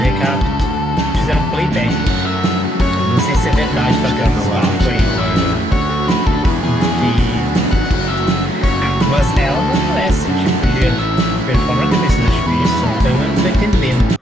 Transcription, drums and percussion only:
0.05 kick medium
0.23 snare loud
0.23 open hi-hat soft
0.41 kick loud
0.60 kick loud
0.60 open hi-hat soft
0.97 snare loud
0.97 open hi-hat soft
1.15 kick loud
1.33 kick medium
1.33 open hi-hat soft
1.72 snare medium
1.89 snare medium
2.06 kick loud
2.06 crash loud
2.43 snare loud
2.43 open hi-hat medium
2.80 kick medium
2.80 open hi-hat medium
3.16 snare loud
3.16 open hi-hat medium
3.35 kick medium
3.53 kick loud
3.53 open hi-hat medium
3.90 snare loud
3.90 open hi-hat medium
4.00 snare soft
4.25 kick medium
4.25 open hi-hat medium
4.62 snare loud
4.62 open hi-hat medium
4.81 kick medium
4.99 kick loud
4.99 crash loud
5.36 snare loud
5.36 open hi-hat medium
5.46 snare soft
5.72 kick medium
5.72 open hi-hat medium
6.08 snare loud
6.08 open hi-hat medium
6.27 kick medium
6.45 kick loud
6.45 open hi-hat medium
6.81 snare loud
6.81 open hi-hat medium
7.18 kick medium
7.18 open hi-hat medium
7.55 snare loud
7.55 open hi-hat medium
7.73 kick medium
7.83 snare soft
7.91 kick loud
7.91 crash loud
8.27 snare loud
8.27 open hi-hat medium
8.37 snare soft
8.64 kick medium
8.64 open hi-hat medium
9.00 snare loud
9.00 open hi-hat medium
9.18 kick medium
9.29 snare soft
9.36 kick loud
9.36 open hi-hat medium
9.73 snare loud
9.73 open hi-hat medium
9.83 snare soft
10.10 kick medium
10.10 open hi-hat medium
10.46 snare loud
10.46 open hi-hat medium
10.64 kick medium
10.74 snare soft
10.81 kick loud
10.81 crash loud
11.17 snare loud
11.17 open hi-hat medium
11.28 snare soft
11.55 kick medium
11.55 open hi-hat medium
11.91 snare loud
11.91 open hi-hat medium
12.09 kick medium
12.20 snare soft
12.28 kick loud
12.28 open hi-hat medium
12.64 snare loud
12.64 open hi-hat medium
12.75 snare soft
13.00 kick medium
13.00 open hi-hat medium
13.36 snare loud
13.36 open hi-hat medium
13.55 kick medium
13.73 kick loud
13.73 crash medium
13.92 closed hi-hat medium
14.00 kick medium
14.10 snare loud
14.10 closed hi-hat medium

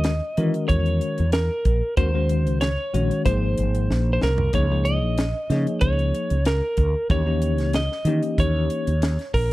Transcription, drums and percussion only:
0.04 snare medium
0.04 closed hi-hat medium
0.37 closed hi-hat medium
0.54 closed hi-hat soft
0.69 kick medium
0.69 closed hi-hat medium
0.86 closed hi-hat soft
1.01 closed hi-hat soft
1.18 closed hi-hat soft
1.32 snare loud
1.32 closed hi-hat medium
1.65 kick medium
1.65 closed hi-hat soft
1.97 kick loud
1.97 closed hi-hat medium
2.29 closed hi-hat medium
2.47 closed hi-hat soft
2.61 snare medium
2.61 closed hi-hat medium
2.94 closed hi-hat medium
3.11 closed hi-hat soft
3.26 kick medium
3.26 closed hi-hat medium
3.58 closed hi-hat medium
3.75 closed hi-hat soft
3.91 snare medium
4.21 snare medium
4.38 floor tom medium
4.53 kick medium
4.53 closed hi-hat medium
4.85 closed hi-hat medium
5.18 snare loud
5.18 closed hi-hat medium
5.50 snare soft
5.50 closed hi-hat medium
5.67 closed hi-hat soft
5.81 kick medium
5.81 closed hi-hat medium
5.99 closed hi-hat soft
6.15 closed hi-hat soft
6.30 closed hi-hat soft
6.45 snare loud
6.45 closed hi-hat medium
6.77 kick medium
6.77 closed hi-hat medium
7.10 kick loud
7.10 closed hi-hat medium
7.42 closed hi-hat medium
7.58 snare soft
7.58 closed hi-hat soft
7.73 snare medium
7.73 closed hi-hat medium
7.92 snare soft
8.05 closed hi-hat medium
8.23 closed hi-hat soft
8.38 kick medium
8.38 closed hi-hat medium
8.70 closed hi-hat medium
8.87 closed hi-hat soft
9.02 snare medium
9.02 closed hi-hat medium
9.19 snare soft
9.19 closed hi-hat soft
9.34 kick medium
9.34 open hi-hat medium

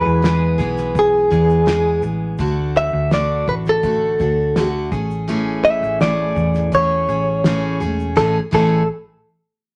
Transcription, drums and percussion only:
0.24 snare loud
0.24 shaker medium
0.59 kick medium
0.59 shaker medium
0.77 snare soft
0.77 shaker medium
0.95 kick loud
0.95 shaker medium
1.32 kick medium
1.32 shaker medium
1.50 shaker soft
1.67 snare loud
1.67 shaker medium
2.02 shaker medium
2.38 kick loud
2.38 shaker medium
2.76 shaker soft
3.11 snare loud
3.11 shaker medium
3.48 kick medium
3.48 shaker soft
3.66 snare soft
3.66 shaker soft
3.83 kick loud
3.83 shaker medium
4.19 kick medium
4.19 shaker medium
4.56 snare loud
4.56 shaker medium
4.92 kick loud
4.92 shaker medium
5.11 shaker soft
5.28 shaker medium
5.65 shaker soft
5.83 shaker soft
6.00 snare loud
6.00 shaker medium
6.36 kick medium
6.36 shaker medium
6.54 snare soft
6.54 shaker soft
6.72 kick loud
6.72 shaker medium
7.09 shaker soft
7.44 snare loud
7.44 shaker medium
7.81 shaker soft
7.99 shaker soft
8.17 kick medium
8.17 snare medium
8.53 kick loud
8.53 crash medium

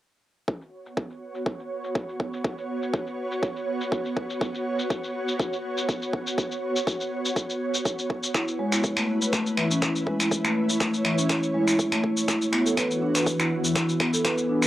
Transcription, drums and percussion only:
0.48 kick loud
0.61 shaker soft
0.86 shaker medium
0.97 kick loud
0.97 shaker medium
1.10 shaker soft
1.35 shaker medium
1.46 kick loud
1.46 shaker medium
1.60 shaker soft
1.84 shaker medium
1.95 kick loud
1.95 shaker medium
2.09 shaker soft
2.20 kick medium
2.33 shaker medium
2.44 kick loud
2.44 shaker medium
2.58 shaker soft
2.83 shaker medium
2.94 kick loud
2.94 shaker medium
3.07 shaker soft
3.32 shaker medium
3.43 kick loud
3.43 shaker medium
3.56 shaker soft
3.81 shaker medium
3.92 kick loud
3.92 shaker medium
4.05 shaker soft
4.17 kick medium
4.30 shaker medium
4.41 kick loud
4.41 shaker medium
4.55 shaker soft
4.79 shaker medium
4.90 kick loud
4.90 shaker medium
5.04 shaker soft
5.28 shaker medium
5.40 kick loud
5.40 shaker medium
5.53 shaker soft
5.78 shaker medium
5.89 kick loud
5.89 shaker medium
6.02 shaker soft
6.13 kick medium
6.27 shaker medium
6.38 kick loud
6.38 shaker medium
6.52 shaker soft
6.76 shaker medium
6.87 kick loud
6.87 shaker medium
7.01 shaker soft
7.25 shaker medium
7.36 kick loud
7.36 shaker medium
7.50 shaker soft
7.74 shaker medium
7.85 kick loud
7.85 shaker medium
7.99 shaker soft
8.10 kick medium
8.23 shaker medium
8.35 finger snap medium
8.35 kick loud
8.35 shaker medium
8.48 shaker soft
8.72 finger snap medium
8.72 shaker medium
8.84 kick loud
8.84 shaker medium
8.97 finger snap medium
8.97 shaker soft
9.22 shaker medium
9.33 finger snap medium
9.33 kick loud
9.33 shaker medium
9.47 shaker soft
9.57 finger snap medium
9.71 shaker medium
9.82 finger snap medium
9.82 kick loud
9.82 shaker medium
9.96 shaker soft
10.07 kick medium
10.20 finger snap medium
10.20 shaker medium
10.31 kick loud
10.31 shaker medium
10.45 finger snap medium
10.45 shaker soft
10.69 shaker medium
10.80 finger snap medium
10.80 kick loud
10.80 shaker medium
10.94 shaker soft
11.05 finger snap medium
11.18 shaker medium
11.29 finger snap medium
11.29 kick loud
11.29 shaker medium
11.43 shaker soft
11.67 finger snap medium
11.67 shaker medium
11.79 kick loud
11.79 shaker medium
11.92 finger snap medium
11.92 shaker soft
12.03 kick medium
12.17 shaker medium
12.28 finger snap medium
12.28 kick loud
12.28 shaker medium
12.42 shaker soft
12.53 finger snap medium
12.66 shaker medium
12.77 finger snap medium
12.77 kick loud
12.77 shaker medium
12.91 shaker soft
13.15 finger snap medium
13.15 shaker medium
13.26 kick loud
13.26 shaker medium
13.40 finger snap medium
13.40 shaker soft
13.64 shaker medium
13.75 finger snap medium
13.75 kick loud
13.75 shaker medium
13.89 shaker soft
14.00 finger snap medium
14.00 kick medium
14.14 shaker medium
14.25 finger snap medium
14.25 kick loud
14.25 shaker medium
14.38 shaker soft
14.62 finger snap medium
14.62 shaker medium

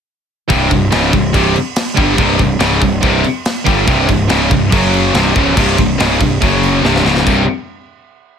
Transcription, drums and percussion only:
0.50 kick loud
0.50 crash medium
0.71 kick medium
0.71 crash medium
0.92 snare loud
0.92 crash medium
1.13 kick medium
1.13 crash medium
1.34 kick loud
1.34 crash medium
1.56 crash medium
1.76 snare loud
1.76 crash medium
1.97 kick loud
1.97 crash medium
2.18 kick loud
2.18 crash medium
2.39 kick medium
2.39 crash medium
2.60 snare loud
2.60 crash medium
2.81 kick loud
2.81 crash medium
3.03 kick loud
3.03 crash medium
3.24 crash medium
3.45 snare medium
3.45 crash medium
3.67 kick loud
3.67 crash medium
3.87 kick loud
3.87 crash medium
4.09 kick medium
4.09 crash medium
4.29 snare loud
4.29 crash medium
4.51 kick loud
4.51 crash medium
4.72 kick loud
4.72 crash medium
4.94 crash medium
5.14 snare loud
5.14 crash medium
5.36 kick loud
5.36 crash medium
5.57 kick loud
5.57 crash loud
5.78 kick medium
5.78 crash medium
6.00 snare loud
6.00 crash medium
6.21 kick loud
6.21 crash medium
6.42 kick loud
6.42 crash medium
6.63 crash medium
6.85 snare medium
6.96 snare medium
7.06 snare medium
7.17 snare medium
7.27 kick loud
7.27 crash medium

